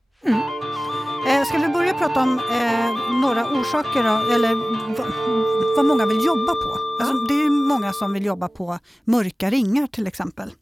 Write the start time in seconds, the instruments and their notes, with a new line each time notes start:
0.30 bouzouki A2 D3 D4 F4, tin whistle A5
0.48 bouzouki D3 D4 F4, tin whistle C6
0.60 bouzouki A2 D3 D4 F4, tin whistle D6
0.76 tin whistle C6
0.89 bouzouki A2 D3 D4, tin whistle D6
0.94 bouzouki F4
1.05 bouzouki D4 F4, tin whistle D6
1.10 bouzouki D3
1.18 bouzouki A2, tin whistle C6
1.22 bouzouki D3 D4 F4
1.36 bouzouki D4 F4, tin whistle A#5
1.40 bouzouki D3
1.48 bouzouki A2 D3 D4 F4, tin whistle A5
1.66 bouzouki D3 D4 F4, tin whistle G5
1.78 bouzouki A2 D3 D4 F4, tin whistle G5
1.93 tin whistle A5
2.07 bouzouki A2 D3 D4, tin whistle A5
2.11 bouzouki F4
2.24 bouzouki D3 D4 F4, tin whistle C6
2.36 bouzouki A2 D3 D4 F4, tin whistle D6
2.55 bouzouki D3 D4 F4
2.66 bouzouki A2 G3 C4 F4, tin whistle A5
2.82 bouzouki F4, tin whistle C6
2.86 bouzouki G3
2.95 bouzouki A2 G3 C4 F4, tin whistle D6
3.12 tin whistle C6
3.24 bouzouki A2 G3 C4 F4, tin whistle D6
3.41 bouzouki G3 C4 F4, tin whistle D6
3.54 bouzouki A2 G3 C4 F4, tin whistle C6
3.70 bouzouki G3 C4 F4
3.77 tin whistle E6
3.83 bouzouki A2 D3 A3 F4, tin whistle D6
4.00 bouzouki D3 A3 F4
4.14 bouzouki A2 D3 A3 F4
4.43 bouzouki A2 D3 A3 F4
4.59 bouzouki D3 A3 F4
4.73 bouzouki A2 D3 A3 F4
4.89 bouzouki D3 A3 F4
4.96 bouzouki A2
5.01 bouzouki D3, tin whistle D6
5.11 bouzouki A3
5.17 bouzouki F4